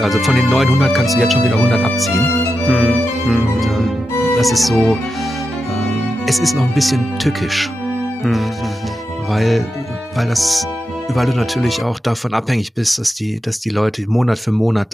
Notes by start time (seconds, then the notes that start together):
0.04 F#2 D4 C5 C6
0.55 C4
0.80 D5 D6
1.05 G2 B3 E5 E6
1.56 B3 D5 D6
2.06 F2 B3 F5 F6
2.45 E5 E6
2.58 B3 D5 D6
3.07 E2 C4 C5 C6
3.47 B4 B5
3.59 C4 C5 C6
4.10 D#2 C4 B4 B5
4.49 A4 A5
4.62 C4 G4 G5
5.00 F#4 F#5
5.13 D#2 C#4 G4 G5
5.52 F4 F5
5.64 D2 C4 F#4 F#5
6.18 G2 B3 F#4 F#5
6.71 C4 G4 G5
7.12 B3
7.25 D4
7.52 A5
7.65 C4 G5
7.78 B3
8.19 A3 F#5
8.31 E2 E4 B4 G5
8.57 E2 E4 B4
8.83 E2 E4 B4 B5
9.08 E2 E4 B4
9.23 G5
9.33 F#2 D#4 A4 F#5
9.59 F#2 D#4 A4
9.74 E5
9.85 F#2 D#4 A4 D#5
10.11 F#2 D#4 A4
10.24 F#5
10.37 E2 E4 B4 G5
10.62 E2 E4 B4
10.88 E2 E4 B4 E5
11.13 E2 E4 B4
11.26 F#5
11.38 E2 E4 B4 G5
11.63 E2 E4 B4 D6
11.76 C6